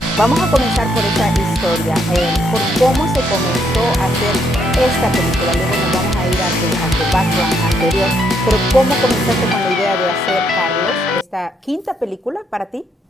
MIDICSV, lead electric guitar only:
0, 0, Header, 1, 2, 480
1, 0, Start_track
1, 0, Key_signature, 1, "minor"
1, 0, Tempo, 396563
1, 1886, Time_signature, 4, 2, 24, 8
1, 13567, End_track
2, 0, Start_track
2, 0, Title_t, "Lead electric guitar"
2, 0, Program_c, 0, 29
2, 214, Note_on_c, 0, 71, 100
2, 441, Note_off_c, 0, 71, 0
2, 472, Note_on_c, 0, 76, 88
2, 691, Note_off_c, 0, 76, 0
2, 710, Note_on_c, 0, 79, 82
2, 930, Note_off_c, 0, 79, 0
2, 958, Note_on_c, 0, 81, 88
2, 1408, Note_off_c, 0, 81, 0
2, 1432, Note_on_c, 0, 81, 84
2, 2352, Note_off_c, 0, 81, 0
2, 2632, Note_on_c, 0, 79, 109
2, 3297, Note_off_c, 0, 79, 0
2, 3297, Note_on_c, 0, 77, 109
2, 3554, Note_off_c, 0, 77, 0
2, 3591, Note_on_c, 0, 81, 75
2, 3814, Note_off_c, 0, 81, 0
2, 3838, Note_on_c, 0, 76, 94
2, 4058, Note_off_c, 0, 76, 0
2, 4080, Note_on_c, 0, 74, 82
2, 4300, Note_off_c, 0, 74, 0
2, 4313, Note_on_c, 0, 71, 91
2, 4536, Note_off_c, 0, 71, 0
2, 4552, Note_on_c, 0, 71, 105
2, 5009, Note_off_c, 0, 71, 0
2, 5503, Note_on_c, 0, 76, 73
2, 5514, Note_on_c, 0, 79, 92
2, 5727, Note_off_c, 0, 76, 0
2, 5731, Note_off_c, 0, 79, 0
2, 5739, Note_on_c, 0, 76, 88
2, 5750, Note_on_c, 0, 79, 80
2, 5962, Note_off_c, 0, 76, 0
2, 5973, Note_off_c, 0, 79, 0
2, 5980, Note_on_c, 0, 76, 79
2, 5993, Note_on_c, 0, 79, 76
2, 6201, Note_off_c, 0, 76, 0
2, 6217, Note_off_c, 0, 79, 0
2, 6230, Note_on_c, 0, 67, 71
2, 6243, Note_on_c, 0, 76, 83
2, 6447, Note_off_c, 0, 67, 0
2, 6447, Note_off_c, 0, 76, 0
2, 6459, Note_on_c, 0, 67, 91
2, 6466, Note_on_c, 0, 76, 81
2, 6681, Note_off_c, 0, 67, 0
2, 6692, Note_off_c, 0, 76, 0
2, 6705, Note_on_c, 0, 67, 71
2, 6716, Note_on_c, 0, 76, 86
2, 6924, Note_off_c, 0, 67, 0
2, 6925, Note_off_c, 0, 76, 0
2, 6939, Note_on_c, 0, 76, 104
2, 7870, Note_off_c, 0, 76, 0
2, 8480, Note_on_c, 0, 79, 113
2, 8624, Note_off_c, 0, 79, 0
2, 8639, Note_on_c, 0, 81, 85
2, 8795, Note_off_c, 0, 81, 0
2, 8795, Note_on_c, 0, 79, 83
2, 8942, Note_off_c, 0, 79, 0
2, 8958, Note_on_c, 0, 79, 84
2, 9126, Note_off_c, 0, 79, 0
2, 9126, Note_on_c, 0, 81, 91
2, 9288, Note_off_c, 0, 81, 0
2, 9288, Note_on_c, 0, 79, 93
2, 9428, Note_off_c, 0, 79, 0
2, 9448, Note_on_c, 0, 79, 86
2, 9588, Note_off_c, 0, 79, 0
2, 9595, Note_on_c, 0, 81, 94
2, 9741, Note_off_c, 0, 81, 0
2, 9758, Note_on_c, 0, 81, 95
2, 9903, Note_off_c, 0, 81, 0
2, 9918, Note_on_c, 0, 83, 93
2, 10373, Note_off_c, 0, 83, 0
2, 11516, Note_on_c, 0, 79, 113
2, 11728, Note_off_c, 0, 79, 0
2, 11753, Note_on_c, 0, 76, 111
2, 12445, Note_on_c, 0, 78, 108
2, 12482, Note_off_c, 0, 76, 0
2, 12670, Note_off_c, 0, 78, 0
2, 12699, Note_on_c, 0, 76, 112
2, 13139, Note_off_c, 0, 76, 0
2, 13172, Note_on_c, 0, 74, 88
2, 13412, Note_on_c, 0, 71, 92
2, 13416, Note_off_c, 0, 74, 0
2, 13567, Note_off_c, 0, 71, 0
2, 13567, End_track
0, 0, End_of_file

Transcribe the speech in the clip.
Vamos a comenzar por esa historia, eh, por cómo se comenzó a hacer esta película. Luego nos vamos a ir a tu, a tu background anterior, pero cómo comenzaste con la idea de hacer, Carlos, esta quinta película para ti,